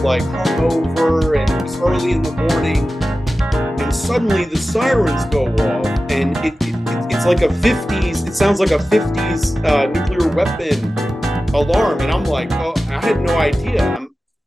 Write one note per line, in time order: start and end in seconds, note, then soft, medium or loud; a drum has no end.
0.00 0.33 C3 medium
0.00 0.33 F3 medium
0.00 0.33 A#3 medium
0.00 0.33 D#4 medium
0.00 0.33 A#4 medium
0.07 0.33 F2 medium
0.19 muted clean electric guitar stroke soft
0.19 closed hi-hat medium
0.19 low conga medium
0.33 0.43 A#1 medium
0.33 0.45 G#3 soft
0.33 0.46 C#4 medium
0.45 1.27 C3 medium
0.45 1.27 F3 medium
0.45 0.59 F3 medium
0.45 0.58 G#3 medium
0.45 1.27 A#3 medium
0.45 0.57 C#4 medium
0.45 1.27 D#4 medium
0.45 1.27 G#4 medium
0.45 snare loud
0.45 closed hi-hat medium
0.58 0.68 A#1 medium
0.58 muted clean electric guitar stroke soft
0.58 low conga medium
0.70 muted clean electric guitar stroke soft
0.70 closed hi-hat medium
0.84 0.94 F2 medium
0.96 1.10 F3 medium
0.96 1.10 G#3 medium
0.96 1.10 C#4 medium
0.96 closed hi-hat medium
1.09 1.19 F2 medium
1.21 muted clean electric guitar stroke soft
1.21 kick medium
1.21 closed hi-hat medium
1.21 low conga medium
1.35 1.45 G#1 medium
1.35 1.49 G#3 soft
1.35 1.48 C#4 medium
1.48 1.58 A#1 medium
1.48 1.78 C3 medium
1.48 1.78 F3 medium
1.48 1.62 F3 medium
1.48 1.61 G#3 medium
1.48 1.78 A#3 medium
1.48 1.61 C#4 loud
1.48 1.78 D#4 medium
1.48 1.78 A#4 medium
1.48 kick loud
1.48 closed hi-hat medium
1.60 muted clean electric guitar stroke soft
1.60 high conga medium
1.73 muted fingered electric bass stroke soft
1.73 muted clean electric guitar stroke soft
1.73 closed hi-hat medium
1.85 1.96 G#1 medium
1.85 2.37 C3 medium
1.85 2.37 F3 medium
1.85 2.00 G#3 soft
1.85 2.37 A#3 medium
1.85 1.99 C#4 soft
1.85 2.37 D#4 medium
1.85 2.37 A#4 medium
1.99 muted clean electric guitar stroke soft
1.99 closed hi-hat medium
2.11 2.21 G#1 medium
2.24 muted clean electric guitar stroke soft
2.24 closed hi-hat medium
2.24 low conga medium
2.37 2.57 A#1 medium
2.37 2.50 G#3 soft
2.37 2.50 C#4 medium
2.49 3.31 C3 medium
2.49 2.63 F3 medium
2.49 3.32 F3 medium
2.49 2.63 G#3 medium
2.49 3.31 A#3 medium
2.49 2.62 C#4 medium
2.49 3.32 D#4 medium
2.49 3.32 G#4 medium
2.49 snare loud
2.49 closed hi-hat medium
2.49 high conga medium
2.62 2.73 F2 medium
2.62 muted clean electric guitar stroke soft
2.75 2.85 A#1 medium
2.75 muted clean electric guitar stroke soft
2.75 kick medium
2.75 closed hi-hat medium
2.88 snare soft
3.00 3.24 G#1 medium
3.00 3.15 F3 medium
3.00 3.14 G#3 medium
3.00 3.14 C#4 medium
3.00 snare medium
3.15 muted clean electric guitar stroke soft
3.26 3.50 A#1 medium
3.26 muted clean electric guitar stroke soft
3.26 snare medium
3.26 high conga medium
3.26 low conga medium
3.39 3.53 G#3 soft
3.39 3.53 C#4 medium
3.39 kick medium
3.52 3.62 A#1 medium
3.52 4.34 C3 medium
3.52 3.68 D#3 medium
3.52 4.34 F3 medium
3.52 3.69 G#3 medium
3.52 4.34 A#3 medium
3.52 3.69 C4 medium
3.52 4.34 D#4 medium
3.52 3.69 F4 medium
3.52 4.35 G#4 medium
3.52 kick loud
3.52 closed hi-hat medium
3.77 3.98 D#2 medium
3.77 3.92 D#3 medium
3.77 3.92 G#3 medium
3.77 3.91 C4 medium
3.77 3.91 F4 medium
3.77 closed hi-hat soft
3.91 muted clean electric guitar stroke soft
3.91 kick medium
4.03 4.14 F2 medium
4.03 muted clean electric guitar stroke soft
4.03 closed hi-hat medium
4.17 muted clean electric guitar stroke soft
4.17 high conga medium
4.29 4.39 F2 medium
4.29 4.43 D#3 medium
4.29 4.42 G#3 medium
4.29 4.42 C4 medium
4.29 4.42 F4 medium
4.29 closed hi-hat medium
4.29 low conga medium
4.42 muted fingered electric bass stroke soft
4.42 muted clean electric guitar stroke soft
4.55 4.75 D#2 medium
4.55 snare loud
4.55 closed hi-hat medium
4.68 muted clean electric guitar stroke soft
4.68 high conga medium
4.81 5.43 C3 medium
4.81 4.94 D#3 soft
4.81 5.43 F3 medium
4.81 4.93 G#3 medium
4.81 5.43 A#3 medium
4.81 4.93 C4 medium
4.81 5.43 D#4 medium
4.81 5.43 F4 medium
4.81 4.93 F4 medium
4.81 closed hi-hat medium
4.93 5.24 A#1 medium
4.93 muted clean electric guitar stroke soft
5.07 5.22 D#3 medium
5.07 5.22 G#3 medium
5.07 5.23 C4 medium
5.07 5.23 F4 medium
5.07 closed hi-hat medium
5.20 high conga medium
5.32 5.43 G#1 medium
5.32 muted clean electric guitar stroke soft
5.32 kick medium
5.32 closed hi-hat soft
5.32 low conga medium
5.45 5.55 A#1 medium
5.45 muted clean electric guitar stroke soft
5.58 5.68 A#2 medium
5.58 6.40 C3 medium
5.58 5.74 D#3 medium
5.58 6.40 F3 medium
5.58 5.74 G#3 medium
5.58 6.40 A#3 medium
5.58 5.74 C4 medium
5.58 6.40 D#4 medium
5.58 6.40 F4 medium
5.58 5.74 F4 medium
5.58 kick medium
5.58 closed hi-hat medium
5.84 5.94 G#2 medium
5.84 5.97 D#3 medium
5.84 5.97 G#3 medium
5.84 5.96 C4 medium
5.84 5.96 F4 medium
5.84 closed hi-hat medium
5.96 muted fingered electric bass stroke soft
5.96 muted clean electric guitar stroke soft
5.96 kick medium
6.09 6.34 F2 medium
6.09 muted clean electric guitar stroke soft
6.09 closed hi-hat medium
6.22 muted clean electric guitar stroke soft
6.22 high conga medium
6.34 6.45 D#2 medium
6.34 6.48 D#3 medium
6.34 6.48 G#3 medium
6.34 6.47 C4 medium
6.34 6.47 F4 medium
6.34 closed hi-hat medium
6.34 low conga medium
6.48 muted fingered electric bass stroke soft
6.48 muted clean electric guitar stroke soft
6.61 7.01 A#2 medium
6.61 snare loud
6.61 closed hi-hat medium
6.73 muted clean electric guitar stroke soft
6.73 high conga medium
6.86 7.47 C3 medium
6.86 6.99 D#3 medium
6.86 7.48 F3 medium
6.86 6.99 G#3 medium
6.86 7.48 A#3 medium
6.86 6.99 C4 soft
6.86 7.48 D#4 medium
6.86 7.48 F4 medium
6.86 6.98 F4 medium
6.86 closed hi-hat medium
7.00 muted clean electric guitar stroke soft
7.12 7.32 A#2 medium
7.12 7.28 D#3 medium
7.12 7.28 G#3 medium
7.12 7.28 C4 medium
7.12 7.28 F4 medium
7.12 closed hi-hat medium
7.24 high conga medium
7.36 muted clean electric guitar stroke soft
7.36 kick medium
7.36 closed hi-hat soft
7.36 low conga medium
7.50 7.65 F2 medium
7.50 muted clean electric guitar stroke soft
7.63 7.74 A1 medium
7.63 8.45 B2 medium
7.63 8.45 E3 medium
7.63 7.79 E3 medium
7.63 8.45 A3 medium
7.63 7.79 B3 medium
7.63 8.45 D4 medium
7.63 7.79 D4 medium
7.63 8.45 G4 medium
7.63 7.79 G4 medium
7.63 kick medium
7.63 closed hi-hat medium
7.89 8.09 D2 medium
7.89 8.02 E3 medium
7.89 8.01 B3 medium
7.89 8.01 D4 medium
7.89 8.01 G4 medium
7.89 closed hi-hat medium
8.02 muted clean electric guitar stroke soft
8.02 kick medium
8.02 snare soft
8.14 8.25 E2 medium
8.14 muted clean electric guitar stroke soft
8.14 closed hi-hat medium
8.27 muted clean electric guitar stroke soft
8.27 high conga medium
8.40 8.50 E2 medium
8.40 8.53 E3 medium
8.40 8.53 B3 medium
8.40 8.53 D4 medium
8.40 8.52 G4 medium
8.40 closed hi-hat medium
8.40 low conga medium
8.53 muted fingered electric bass stroke soft
8.53 muted clean electric guitar stroke soft
8.66 8.86 C#2 medium
8.66 snare medium
8.66 closed hi-hat medium
8.79 muted clean electric guitar stroke soft
8.79 high conga medium
8.91 9.53 B2 medium
8.91 9.04 E3 medium
8.91 9.53 E3 medium
8.91 9.53 A3 medium
8.91 9.04 B3 medium
8.91 9.53 D4 medium
8.91 9.04 D4 medium
8.91 9.53 E4 medium
8.91 9.03 G4 medium
8.91 closed hi-hat medium
9.04 9.35 A1 medium
9.04 muted clean electric guitar stroke soft
9.17 9.33 E3 medium
9.17 9.33 B3 medium
9.17 9.33 D4 medium
9.17 9.33 G4 medium
9.17 closed hi-hat medium
9.31 high conga medium
9.43 9.53 G1 medium
9.43 muted clean electric guitar stroke soft
9.43 kick medium
9.43 closed hi-hat soft
9.43 low conga medium
9.56 9.66 A1 medium
9.56 muted clean electric guitar stroke soft
9.68 9.79 A2 medium
9.68 10.50 B2 medium
9.68 10.50 E3 medium
9.68 9.84 E3 medium
9.68 10.50 A3 medium
9.68 9.84 B3 medium
9.68 10.50 D4 medium
9.68 9.84 D4 medium
9.68 10.50 G4 medium
9.68 9.84 G4 medium
9.68 kick medium
9.68 closed hi-hat medium
9.94 10.04 F#2 medium
9.94 10.07 E3 soft
9.94 10.06 B3 medium
9.94 10.06 D4 medium
9.94 10.06 G4 medium
9.94 closed hi-hat soft
9.94 high conga medium
10.07 muted clean electric guitar stroke soft
10.07 muted fingered electric bass stroke soft
10.07 kick medium
10.20 10.45 E2 medium
10.20 muted clean electric guitar stroke soft
10.20 closed hi-hat medium
10.32 muted clean electric guitar stroke soft
10.32 high conga medium
10.45 10.56 D2 medium
10.45 10.58 E3 medium
10.45 10.57 B3 medium
10.45 10.57 D4 medium
10.45 10.57 G4 medium
10.45 closed hi-hat medium
10.45 low conga medium
10.58 muted clean electric guitar stroke soft
10.58 muted fingered electric bass stroke soft
10.71 11.12 A2 medium
10.71 snare medium
10.71 closed hi-hat medium
10.71 high conga medium
10.83 muted clean electric guitar stroke soft
10.83 high conga medium
10.96 11.58 B2 medium
10.96 11.10 E3 soft
10.96 11.58 E3 medium
10.96 11.58 A3 medium
10.96 11.09 B3 medium
10.96 11.58 D4 medium
10.96 11.09 D4 medium
10.96 11.58 G4 medium
10.96 11.08 G4 medium
10.96 closed hi-hat medium
11.09 muted clean electric guitar stroke soft
11.09 low conga medium
11.23 11.46 A1 medium
11.23 11.38 E3 medium
11.23 11.39 B3 medium
11.23 11.39 D4 medium
11.23 11.39 G4 medium
11.23 closed hi-hat medium
11.23 high conga soft
11.35 high conga medium
11.48 11.74 G1 medium
11.48 muted clean electric guitar stroke soft
11.48 kick medium
11.48 closed hi-hat soft
11.48 low conga medium
11.60 muted clean electric guitar stroke soft
11.60 low conga medium
11.73 11.84 F#1 medium
11.73 12.55 C#3 medium
11.73 11.89 E3 medium
11.73 12.55 F#3 medium
11.73 12.55 B3 medium
11.73 11.89 B3 medium
11.73 11.90 C#4 medium
11.73 12.55 E4 medium
11.73 12.55 G#4 medium
11.73 11.90 G#4 medium
11.73 kick loud
11.73 closed hi-hat medium
11.99 12.19 B1 medium
11.99 12.12 E3 medium
11.99 12.12 B3 medium
11.99 12.12 C#4 medium
11.99 12.11 G#4 medium
11.99 closed hi-hat soft
12.12 muted clean electric guitar stroke soft
12.12 kick medium
12.25 12.35 C#2 medium
12.25 muted clean electric guitar stroke soft
12.25 closed hi-hat medium
12.38 muted clean electric guitar stroke soft
12.38 high conga medium
12.50 12.61 C#2 medium
12.50 12.64 E3 medium
12.50 12.63 B3 medium
12.50 12.63 C#4 medium
12.50 12.63 G#4 medium
12.50 closed hi-hat medium
12.50 low conga medium
12.64 muted clean electric guitar stroke soft
12.76 12.96 A#1 medium
12.76 snare loud
12.76 closed hi-hat medium
12.89 muted clean electric guitar stroke soft
12.89 high conga medium
13.02 13.63 C#3 medium
13.02 13.15 E3 medium
13.02 13.63 F#3 medium
13.02 13.64 B3 medium
13.02 13.15 B3 medium
13.02 13.14 C#4 medium
13.02 13.64 E4 medium
13.02 13.64 G#4 medium
13.02 13.14 G#4 medium
13.02 closed hi-hat medium
13.15 13.45 F#1 medium
13.15 muted clean electric guitar stroke soft
13.27 13.43 E3 medium
13.27 13.44 B3 medium
13.27 13.44 C#4 medium
13.27 13.44 G#4 medium
13.27 closed hi-hat medium
13.40 high conga medium
13.53 13.63 E1 medium
13.53 muted clean electric guitar stroke soft
13.53 kick medium
13.53 closed hi-hat soft
13.53 low conga medium
13.66 13.76 F#1 medium
13.66 muted clean electric guitar stroke soft
13.79 13.89 F#2 medium
13.79 13.96 C#3 medium
13.79 13.94 E3 medium
13.79 13.96 F#3 medium
13.79 13.95 B3 medium
13.79 13.96 B3 medium
13.79 13.95 C#4 medium
13.79 13.96 E4 medium
13.79 13.96 F#4 medium
13.79 13.95 G#4 medium
13.79 kick loud
13.79 closed hi-hat medium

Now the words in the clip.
like hungover and it was early in the morning. And suddenly the sirens go off and it, it it's like a 50s, it sounds like a 50s uh, nuclear weapon alarm. And I'm like, oh, I had no idea. I'm